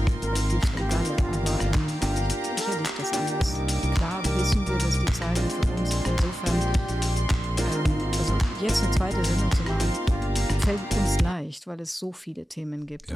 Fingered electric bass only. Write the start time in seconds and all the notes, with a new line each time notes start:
Already playing: G#1
0.22 G#1
0.63 G#1
1.19 G1
1.61 G1
2.02 G1
3.41 C2
3.83 C2
4.25 C2
4.67 C2
5.08 A#1
5.63 A#1
6.06 A#1
6.47 A#1
6.89 A#1
7.30 A#1
7.85 G#1
8.28 G#1
8.69 G#1
9.11 G#1
9.52 G#1
10.07 G1
10.49 G1
10.91 G1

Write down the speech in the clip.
Äh, Gift und Galle. Aber ähm, ich, ich erlebe das anders. Klar wissen wir, dass die Zeiten für uns insofern ähm, also jetzt eine zweite Sendung zu machen, fällt uns leicht, weil es so viele Themen gibt ja.